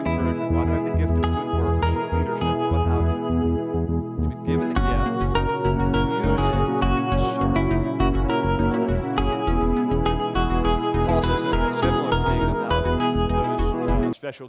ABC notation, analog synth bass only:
X:1
M:4/4
L:1/16
Q:1/4=102
K:F#mix
V:1 name="Analog synth bass" clef=bass
E,, E,, z E,, E,, z E,, E,, E,, z E,, E,, E,, z E,, z | E,, z E,, E,, E,, z E,, E,, z E,, E,, z D,, z E,, z | F,,, F,,, z F,,, F,,, z F,,, F,,, F,,, z F,,, F,,, F,,, z F,,, z | F,,, z F,,, F,,, F,,, z F,,, F,,, z F,,, F,,, z E,,, z F,,, z |
E,,, E,,, z E,,, E,,, z E,,, E,,, E,,, z E,,, E,,, E,,, z E,,, z | E,,, z E,,, E,,, E,,, z E,,, E,,, z E,,, E,,, z E,,, z F,,, z |]